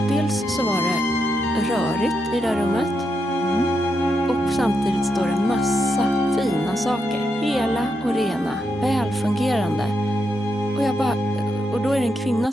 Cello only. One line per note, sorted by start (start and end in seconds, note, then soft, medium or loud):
0.00 0.31 G#2 medium
0.42 1.30 D#2 medium
1.42 2.31 D#2 medium
2.43 3.31 F2 medium
3.43 4.31 F2 medium
4.43 5.32 C#2 medium
5.43 6.35 C#2 medium
6.47 7.39 D2 medium
7.52 8.48 D#2 medium
8.60 9.60 G#2 medium
9.73 10.74 G#2 soft
10.88 11.86 G#2 soft
12.00 12.46 G#2 soft